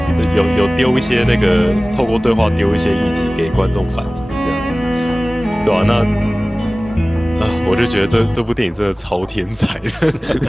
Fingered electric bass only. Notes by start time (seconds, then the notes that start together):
0.07 E2
1.23 B1
2.39 E2
3.53 B1
4.69 E2
5.83 G#1
6.97 E2
8.12 G#1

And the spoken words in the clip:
对，有有丢一些那个透过对话丢一些议题给观众反思这样子，对啊，那啊，我就觉得这这部电影真的超天才的，